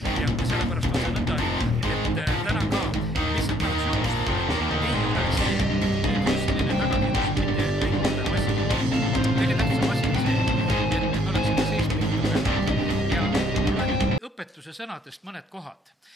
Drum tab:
CC |----------------|----------------|----------------|x---x---x---x---|
HH |o---o---o---o---|o---o---o---o---|o---o-----------|----------------|
SD |--------o-------|--------o-------|--------o-------|--------o-------|
T1 |----------------|----------------|----------oo----|----------------|
T2 |----------------|----------------|------------o---|----------------|
FT |----------------|----------------|--------------oo|----------------|
BD |oooooo-o-oooo-o-|o-o-o-oo-oo-o-oo|o--oo-o---------|o-o---o---oo--o-|

CC |x---x---x---x-x-|x---x---x---x---|x---x---x---x---|x---x---x---x---|
HH |----------------|----------------|----------------|----------------|
SD |--------o-------|--------o-------|--------o-----oo|--------o-------|
T1 |----------------|----------------|----------------|----------------|
T2 |----------------|----------------|----------------|----------------|
FT |----------------|----------------|----------------|----------------|
BD |o-o---o---oo--o-|--o---o---oo--o-|o-o---o---oo----|o-o---o---oo--o-|